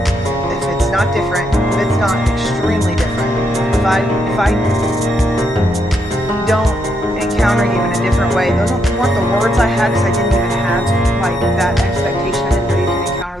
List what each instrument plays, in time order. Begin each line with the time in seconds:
Already playing: kora A#2, synth texture A#6
0.07 kick, clap, mid tom, shaker
0.25 kora C#3, shaker
0.43 kora F3
0.61 kora C#3, shaker
0.80 kora A#2, kick, shaker
0.98 kora C#3, mid tom, shaker
1.16 kora F3
1.35 kora C#3, shaker
1.53 kora G#2, cello A#2, kick, shaker
1.71 kora C3, shaker
1.90 kora D#3, mid tom
2.08 cello A#2, shaker
2.27 kick, shaker
2.45 kora C3, shaker
2.63 cello F2, kora G#2
2.81 mid tom, shaker
2.99 cello A#2, kick, clap, shaker
3.18 kora C3, shaker
3.36 kora D#3
3.55 kora C3, shaker
3.73 kora G#2, kick, mid tom, shaker
3.91 kora C3, shaker
4.09 kora D#3
4.28 kora C3
4.46 kora G#2, cello A#2, kick, shaker
4.64 kora C3, mid tom, shaker
4.70 shaker
4.74 shaker
4.79 kora D#3, shaker
4.83 shaker
4.88 shaker
4.92 shaker
4.97 cello A#2, shaker
5.01 shaker
5.19 kick, shaker
5.38 kora C3, shaker
5.56 cello F2, kora G#2, mid tom
5.75 shaker
5.92 kick, clap, shaker
6.11 kora C3, shaker
6.29 kora G#3
6.47 kora D#3, mid tom, shaker
6.65 kora D#3, kick, shaker
6.84 kora C3, shaker
7.02 kora G#2
7.21 kora G#2, shaker
7.30 shaker
7.39 kora A#2, cello A#2, kick, shaker
7.49 shaker
7.57 kora C#3, shaker
7.75 kora F3
7.94 cello A#2, shaker
8.12 kick, mid tom, shaker
8.30 kora C#3, shaker
8.48 cello F2, kora A#2
8.67 shaker
8.84 cello A#2, kick, clap, shaker
9.03 kora C#3, mid tom, shaker
9.22 kora F3
9.40 kora C#3, shaker
9.57 kora A#2, kick, shaker
9.76 kora C#3, shaker
9.95 kora F3, mid tom
10.13 kora C#3, shaker
10.31 cello A#2, kora A#2, kick, shaker
10.50 kora C#3, shaker
10.68 kora F3
10.86 cello A#2, mid tom, shaker
11.05 kick, shaker
11.23 kora C#3, shaker
11.41 cello F2, kora A#2
11.60 shaker
11.78 kick, clap, mid tom, shaker
11.96 kora C#3, shaker
12.14 kora F3
12.33 kora C#3, shaker
12.51 kora A#2, kick, shaker
12.69 kora C#3, mid tom, shaker
12.87 kora F3
13.06 kora C#3, shaker